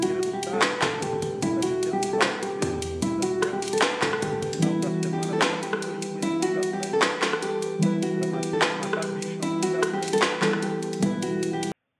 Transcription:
Already playing: 808-style bass E1
0.02 nylon-string guitar F#4, closed hi-hat
0.23 closed hi-hat
0.33 nylon-string guitar G4
0.43 closed hi-hat
0.53 nylon-string guitar A4
0.62 808-style bass D#1, nylon-string guitar B4, snare, clap, closed hi-hat
0.81 808-style bass E1, nylon-string guitar A4, snare, clap, closed hi-hat
1.02 808-style bass E1, nylon-string guitar G4, closed hi-hat
1.13 808-style bass E1
1.22 808-style bass E1, closed hi-hat
1.42 808-style bass E1, nylon-string guitar E4, closed hi-hat
1.62 nylon-string guitar F#4, closed hi-hat
1.83 closed hi-hat
1.93 nylon-string guitar G4
2.03 closed hi-hat
2.13 nylon-string guitar A4
2.21 nylon-string guitar B4, snare, clap, closed hi-hat
2.42 nylon-string guitar G4, closed hi-hat
2.62 808-style bass E2, closed hi-hat
2.82 closed hi-hat
3.02 808-style bass E1, nylon-string guitar E4, closed hi-hat
3.22 nylon-string guitar F#4, closed hi-hat
3.42 cross-stick, closed hi-hat
3.53 nylon-string guitar G4
3.62 closed hi-hat, open hi-hat
3.68 closed hi-hat
3.73 nylon-string guitar A4, closed hi-hat
3.78 clap, closed hi-hat
3.82 nylon-string guitar B4, snare, closed hi-hat
4.02 808-style bass E1, nylon-string guitar A4, snare, clap, closed hi-hat
4.13 cross-stick
4.22 808-style bass G1, nylon-string guitar G4, closed hi-hat
4.33 808-style bass E1
4.42 808-style bass E1, closed hi-hat
4.53 closed hi-hat
4.59 synth keys E3 G3 B3, nylon-string guitar E4, closed hi-hat
4.64 synth keys E4 B4
4.82 nylon-string guitar F#4, closed hi-hat
5.03 closed hi-hat
5.13 nylon-string guitar G4
5.23 closed hi-hat
5.33 nylon-string guitar A4
5.42 nylon-string guitar B4, snare, clap, closed hi-hat
5.62 nylon-string guitar G4, closed hi-hat
5.73 cross-stick
5.82 closed hi-hat
6.02 closed hi-hat
6.22 nylon-string guitar E4, closed hi-hat
6.42 nylon-string guitar F#4, closed hi-hat
6.63 closed hi-hat
6.73 nylon-string guitar G4
6.83 closed hi-hat
6.93 nylon-string guitar A4
7.02 nylon-string guitar B4, snare, clap, closed hi-hat
7.22 nylon-string guitar A4, snare, clap, closed hi-hat
7.33 cross-stick
7.42 nylon-string guitar G4, closed hi-hat
7.62 closed hi-hat
7.79 synth keys E3 G3 B3, nylon-string guitar E4, closed hi-hat
7.84 synth keys E4 B4
8.02 nylon-string guitar F#4, closed hi-hat
8.23 closed hi-hat
8.33 nylon-string guitar G4
8.43 closed hi-hat
8.53 nylon-string guitar A4
8.62 nylon-string guitar B4, snare, clap, closed hi-hat
8.83 nylon-string guitar G4, closed hi-hat
8.93 cross-stick
9.02 closed hi-hat
9.22 closed hi-hat
9.42 nylon-string guitar E4, closed hi-hat
9.63 nylon-string guitar F#4, closed hi-hat
9.83 cross-stick, closed hi-hat
9.93 nylon-string guitar G4
10.03 closed hi-hat, open hi-hat
10.08 closed hi-hat
10.13 nylon-string guitar A4, closed hi-hat
10.18 clap, closed hi-hat
10.22 nylon-string guitar B4, snare, closed hi-hat
10.41 synth keys E3 G3 B3 E4 A4, nylon-string guitar A4, snare, clap, closed hi-hat
10.53 cross-stick
10.62 nylon-string guitar G4, closed hi-hat
10.83 closed hi-hat
10.93 closed hi-hat
10.99 808-style bass E1, synth keys E3 G3 B3, nylon-string guitar E4, closed hi-hat
11.04 synth keys E4 B4
11.22 nylon-string guitar F#4, closed hi-hat
11.43 closed hi-hat
11.53 nylon-string guitar G4
11.63 closed hi-hat

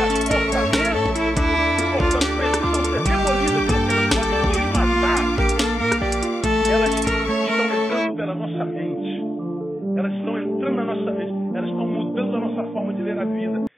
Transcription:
Already playing: clean electric guitar A3, cello A4, string section A4 E5 C#6
0.00 808-style bass G1
0.10 clean electric guitar C#4, closed hi-hat
0.15 808-style bass A1, closed hi-hat
0.21 closed hi-hat
0.26 closed hi-hat
0.31 808-style bass A1, clean electric guitar A4, cello A#4, kick, closed hi-hat
0.52 clean electric guitar A3, cello C#5, closed hi-hat
0.63 808-style bass A2
0.73 808-style bass A1, clean electric guitar A3, cello A#4, kick, cross-stick, snare
0.85 closed hi-hat
0.94 808-style bass A2, cello A4, clean electric guitar C#5
1.06 808-style bass A1, kick
1.16 clean electric guitar E4, cello E4, closed hi-hat
1.27 808-style bass A#1
1.37 808-style bass D2, clean electric guitar D4, cello E4, string section D5 D6, kick, closed hi-hat
1.58 clean electric guitar D4
1.69 808-style bass F2
1.79 clean electric guitar F4, closed hi-hat
2.00 808-style bass D2, cello F4, clean electric guitar D5, kick
2.11 closed hi-hat
2.21 clean electric guitar D4, cello G4, snare, closed hi-hat
2.42 clean electric guitar D4, cello A4
2.54 cross-stick, closed hi-hat
2.63 808-style bass D2, cello F4, clean electric guitar D6
2.74 closed hi-hat
2.84 clean electric guitar A4, closed hi-hat
2.96 808-style bass F3
3.05 808-style bass G1, clean electric guitar G3, string section A#3 G5, cello G4, kick, closed hi-hat
3.26 clean electric guitar G3, closed hi-hat
3.48 808-style bass D3, clean electric guitar D4, closed hi-hat
3.59 808-style bass G1
3.69 808-style bass G2, clean electric guitar A#3, cello A4, kick, closed hi-hat
3.90 clean electric guitar G3, cello A#4, closed hi-hat
4.11 808-style bass G1, clean electric guitar G3, cello A4, kick, cross-stick, snare
4.23 closed hi-hat
4.32 808-style bass D2, clean electric guitar D5
4.44 808-style bass D2, kick
4.54 cello G4, clean electric guitar G4, closed hi-hat
4.65 808-style bass G2
4.74 808-style bass A#1, clean electric guitar A#3, cello F4, string section F5, kick, closed hi-hat
4.96 clean electric guitar A#3
5.17 clean electric guitar D4, closed hi-hat
5.38 808-style bass A#1, cello G4, clean electric guitar A#4, kick
5.49 closed hi-hat
5.59 clean electric guitar A#3, cello A4, snare, closed hi-hat
5.80 808-style bass A#2, clean electric guitar A#3, cello A#4
5.92 808-style bass A#1, cross-stick, closed hi-hat
6.01 808-style bass A#1, cello G4, clean electric guitar D5
6.12 closed hi-hat
6.23 clean electric guitar F4, closed hi-hat
6.44 808-style bass A1, clean electric guitar A3, cello A4, string section A4 E5 C#6, kick, closed hi-hat
6.65 clean electric guitar A3, closed hi-hat
6.76 808-style bass G1
6.86 clean electric guitar C#4, closed hi-hat
6.92 808-style bass A1, closed hi-hat
6.97 closed hi-hat
7.02 closed hi-hat
7.07 808-style bass A1, clean electric guitar A4, cello A#4, kick, closed hi-hat
7.28 clean electric guitar A3, cello C#5
7.49 clean electric guitar A3, cello A#4
7.70 cello A4, clean electric guitar C#5
7.92 clean electric guitar E4, cello E4
8.13 string section D3 A3 F5, cello E3, clean electric guitar D4
8.34 clean electric guitar D4
8.55 clean electric guitar F4
8.76 cello F3, clean electric guitar D5
8.97 cello G3, clean electric guitar D4
9.18 cello A3, clean electric guitar D4
9.39 cello F3, clean electric guitar D6
9.61 clean electric guitar A4
9.82 string section A#2 G3 D4, clean electric guitar G3, cello G3
10.02 clean electric guitar G3
10.24 clean electric guitar D4
10.45 cello A3, clean electric guitar G4
10.66 clean electric guitar G3, cello A#3
10.88 clean electric guitar G3, cello A3
11.08 clean electric guitar D5
11.30 cello G3, clean electric guitar G4
11.50 string section A#2 F3, cello F3, clean electric guitar A#3
11.72 clean electric guitar A#3
11.93 clean electric guitar D4
12.14 cello G3, clean electric guitar A#4
12.35 cello A3, clean electric guitar A#3
12.56 cello A#3, clean electric guitar A#3
12.77 cello G3, clean electric guitar D5
12.99 clean electric guitar F4
13.20 string section A2 E3 C#4, clean electric guitar A3, cello A3
13.41 clean electric guitar A3
13.62 clean electric guitar C#4

